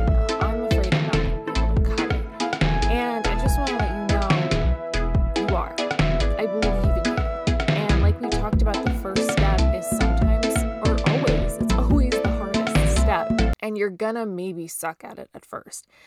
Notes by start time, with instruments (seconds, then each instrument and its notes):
Already playing: ambient pad A3 E4 A4
0.08 sub bass A1, soft synth lead E5, kick
0.29 synth stab C4 E4 A4, closed hi-hat
0.41 kick, cross-stick
0.71 synth stab C4 E4 A4, kick, closed hi-hat
0.84 closed hi-hat
0.92 snare
1.13 sub bass E1, synth stab C4 E4 A4, snare, closed hi-hat
1.26 sub bass E1
1.47 synth stab C4 E4 A4
1.55 sub bass A1, synth stab C4 E4 A4, closed hi-hat
1.77 sub bass E1, ambient pad B4 E5, kick
1.98 synth stab B3 E4 G#4, closed hi-hat
2.10 kick, cross-stick
2.40 synth stab B3 E4 G#4, soft synth lead F5, closed hi-hat
2.53 cross-stick, closed hi-hat
2.61 sub bass E1, soft synth lead G#5, snare
2.82 sub bass G#1, synth stab B3 E4 G#4, closed hi-hat
3.25 sub bass E1, synth stab B3 E4 G#4, soft synth lead A5, cross-stick, closed hi-hat
3.46 sub bass E1, soft synth lead G#5, kick
3.67 synth stab B3 E4 G#4, closed hi-hat
3.79 kick, cross-stick
4.09 synth stab B3 E4 G#4, soft synth lead E5, kick, closed hi-hat
4.22 closed hi-hat
4.30 snare
4.51 sub bass D1, synth stab B3 E4 G#4, snare, closed hi-hat
4.64 sub bass B1
4.94 sub bass E1, synth stab B3 E4 G#4, closed hi-hat
5.15 sub bass E1, kick
5.36 synth stab B3 E4 G#4, closed hi-hat
5.48 kick, cross-stick
5.78 synth stab B3 E4 G#4, soft synth lead D5, closed hi-hat
5.91 cross-stick, closed hi-hat
5.99 sub bass E1, soft synth lead E5, snare
6.20 sub bass G#1, synth stab B3 E4 G#4, soft synth lead D5, closed hi-hat
6.62 sub bass E1, synth stab B3 E4 G#4, soft synth lead D5, cross-stick, closed hi-hat
6.84 sub bass E1, soft synth lead E5, kick
7.05 synth stab B3 E4 G#4, closed hi-hat
7.17 kick, cross-stick
7.47 synth stab B3 E4 G#4, kick, closed hi-hat
7.60 cross-stick, closed hi-hat
7.68 snare
7.89 sub bass B1, synth stab B3 E4 G#4, snare, closed hi-hat
8.02 sub bass E2
8.23 synth stab B3 E4 G#4
8.32 sub bass D1, synth stab B3 E4 G#4, closed hi-hat
8.53 sub bass A1, ambient pad A3 E4, kick, high conga
8.74 synth stab C4 E4 A4, closed hi-hat
8.86 kick, cross-stick, high conga
9.15 synth stab C4 E4 A4, soft synth lead D5, closed hi-hat, high conga
9.29 cross-stick, closed hi-hat
9.37 sub bass A1, soft synth lead E5, snare
9.58 sub bass C2, synth stab C4 E4 A4, closed hi-hat, high conga
9.92 high conga
10.00 sub bass A1, synth stab C4 E4 A4, soft synth lead F5, cross-stick, closed hi-hat, low conga
10.21 sub bass A1, soft synth lead E5, kick, high conga
10.43 synth stab C4 E4 A4, closed hi-hat
10.56 kick, cross-stick, high conga
10.85 synth stab C4 E4 A4, soft synth lead D5, kick, closed hi-hat, high conga
10.98 closed hi-hat
11.06 snare
11.27 sub bass E1, synth stab C4 E4 A4, snare, closed hi-hat, high conga
11.40 sub bass E1
11.61 high conga
11.69 sub bass A1, synth stab C4 E4 A4, closed hi-hat, low conga
11.90 sub bass A1, ambient pad A4, kick, high conga
12.12 synth stab C4 E4 A4, soft synth lead D5, closed hi-hat
12.24 kick, cross-stick, high conga
12.54 synth stab C4 E4 A4, soft synth lead E5, closed hi-hat, high conga
12.67 cross-stick, closed hi-hat
12.75 sub bass A1, soft synth lead D5, snare
12.96 sub bass C2, synth stab C4 E4 A4, soft synth lead E5, closed hi-hat, high conga
13.30 high conga
13.38 sub bass A1, synth stab C4 E4 A4, soft synth lead F5, cross-stick, closed hi-hat, low conga